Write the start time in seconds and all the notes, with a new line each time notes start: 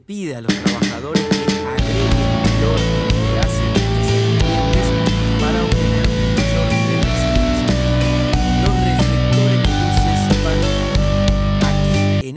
0.48 snare
0.66 snare
0.82 snare
1.13 A4, snare
1.31 snare
1.48 snare
1.79 A1 A2 E3 G3 A3 C#4 E4 G4 C#5, kick, open hi-hat
2.12 E3 A3, kick, open hi-hat
2.44 A1 A2 E3 A3 A4, snare, open hi-hat
2.77 E3 A3 A4 B4, open hi-hat
3.10 A1 A2 E3 A3 C#5, kick, open hi-hat
3.43 A1 E3 A3, kick, open hi-hat
3.75 A1 A2 E3 A3 G4, snare, open hi-hat
4.08 A2 E3 A3 G4, open hi-hat
4.40 A1 A2 E3 G3 C#4 G4 B4, kick, open hi-hat
4.44 A3 E4
4.73 E3 A3, kick, open hi-hat
5.06 A1 A2 E3 A3 A4, snare, open hi-hat
5.39 E3 A3 A4, open hi-hat
5.72 A1 A2 E3 A3 B4, kick, open hi-hat
6.04 A1 E3 A3, kick, open hi-hat
6.37 A1 A2 E3 A3 G4 C#5, snare, open hi-hat
6.70 A2 E3 A3 G4, open hi-hat
7.03 B1 B2 F#3 B3 D4 A4 E5, kick, open hi-hat
7.35 F#3 B3, kick, open hi-hat
7.68 B1 B2 F#3 B3 B4 D5, snare, open hi-hat
8.01 F#3 B3 B4, open hi-hat
8.33 B1 B2 F#3 B3 F#5, kick, open hi-hat
8.66 B1 F#3 B3, kick, open hi-hat
8.98 B1 B2 F#3 B3 A4 D5, snare, open hi-hat
9.31 B2 F#3 B3 A4, open hi-hat
9.65 G1 G2 D3 G3 B3 D4 G4 F#5, kick, open hi-hat
9.97 D3 G3, kick, open hi-hat
10.30 G1 G2 D3 G3 A4 B4, snare, open hi-hat
10.62 D3 G3 A4 C#5, open hi-hat
10.95 G1 G2 D3 G3 D5, kick, open hi-hat
11.28 G1 D3 G3, kick, open hi-hat
11.60 G1 G2 D3 G3 G4 D5, snare, open hi-hat
11.94 G2 D3 G3 G4, open hi-hat